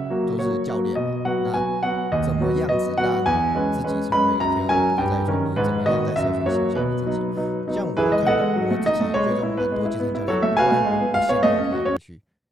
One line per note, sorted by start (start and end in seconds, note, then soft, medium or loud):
0.00 0.39 E5 medium
0.10 0.31 F#3 soft
0.10 0.31 A#3 soft
0.10 0.31 F#4 soft
0.39 0.60 F#3 soft
0.39 0.60 A#3 soft
0.39 0.60 F#4 soft
0.39 0.73 C#5 medium
0.68 0.89 F#3 soft
0.68 0.89 A#3 soft
0.68 0.89 F#4 soft
0.95 1.25 B2 medium
0.95 1.22 D#5 medium
1.25 1.46 F#3 soft
1.25 1.47 B3 soft
1.25 1.47 F#4 soft
1.25 1.54 F#5 medium
1.54 1.75 F#3 soft
1.54 1.75 B3 soft
1.54 1.76 F#4 soft
1.54 1.80 G#5 medium
1.83 2.04 F#3 soft
1.83 2.05 B3 soft
1.83 2.05 F#4 soft
1.83 2.12 F#5 medium
2.12 2.40 D#2 medium
2.12 2.67 D#5 medium
2.41 2.61 F#3 soft
2.41 2.62 B3 soft
2.41 2.62 F#4 soft
2.69 2.90 F#3 soft
2.69 2.90 B3 soft
2.69 2.90 F#4 soft
2.69 2.95 D#5 medium
2.98 3.19 F#3 soft
2.98 3.19 B3 medium
2.98 3.19 F#4 medium
2.98 3.27 F#5 medium
3.26 3.54 E2 medium
3.26 4.12 G#5 medium
3.55 3.76 G#3 soft
3.55 3.76 C#4 soft
3.55 3.76 B4 medium
3.84 4.05 G#3 soft
3.84 4.05 C#4 medium
3.84 4.05 B4 medium
4.12 4.33 G#3 medium
4.12 4.34 C#4 medium
4.12 4.34 B4 medium
4.12 4.29 B5 loud
4.40 4.69 F#2 medium
4.40 4.69 A#5 medium
4.69 4.91 F#3 medium
4.69 4.91 C#4 medium
4.69 4.91 A#4 medium
4.69 4.95 G#5 medium
4.98 5.26 G2 medium
4.98 5.24 G5 medium
5.28 5.49 D#3 medium
5.28 5.49 C#4 medium
5.28 5.49 A#4 medium
5.56 5.85 G#2 medium
5.56 5.86 B4 medium
5.86 6.07 D#3 medium
5.86 6.08 B3 soft
5.86 6.08 F#4 medium
5.86 6.04 D#5 medium
6.16 6.45 F#2 medium
6.16 6.43 E5 medium
6.46 6.68 F#3 soft
6.46 6.68 A#3 soft
6.46 6.69 F#4 medium
6.46 6.76 C#5 medium
6.76 7.06 B2 medium
6.76 7.62 B4 medium
7.06 7.28 F#3 soft
7.06 7.28 B3 soft
7.06 7.28 D#4 soft
7.37 7.58 F#3 soft
7.37 7.58 B3 soft
7.37 7.59 D#4 soft
7.67 7.89 F#3 soft
7.67 7.89 B3 soft
7.67 7.89 D#4 soft
7.97 8.11 E3 medium
7.97 8.11 E4 medium
7.97 8.11 G#4 medium
7.97 8.11 B4 medium
8.12 8.27 G#3 soft
8.12 8.26 D#5 medium
8.27 8.42 B3 medium
8.27 8.82 A4 medium
8.27 8.82 D#5 medium
8.27 8.85 F#5 medium
8.41 8.56 G#3 medium
8.56 8.70 F#3 medium
8.71 8.86 A3 medium
8.86 9.01 D#4 medium
8.86 9.11 D#5 medium
9.00 9.14 A3 medium
9.14 9.28 G#3 medium
9.14 9.39 C#5 medium
9.29 9.43 B3 medium
9.43 9.58 E4 medium
9.57 9.72 B3 medium
9.57 9.96 B4 medium
9.72 9.85 G#3 medium
9.85 10.00 E4 medium
10.00 10.15 B3 medium
10.15 10.29 E4 medium
10.28 10.42 F#3 medium
10.28 10.42 F#4 medium
10.28 10.42 A4 medium
10.28 10.42 C#5 medium
10.42 10.57 A3 medium
10.42 10.57 E5 medium
10.57 10.72 F#4 medium
10.57 11.10 B4 medium
10.57 11.10 F5 medium
10.57 11.09 G#5 loud
10.71 10.85 A3 medium
10.85 10.99 G#3 medium
11.00 11.15 B3 medium
11.14 11.29 F4 medium
11.14 11.28 F5 loud
11.29 11.43 B3 medium
11.29 11.43 C#5 medium
11.43 11.57 A3 medium
11.43 11.85 D#5 medium
11.58 11.72 C#4 medium
11.72 11.86 F#4 medium
11.85 11.97 C#4 soft
11.85 11.97 C#5 medium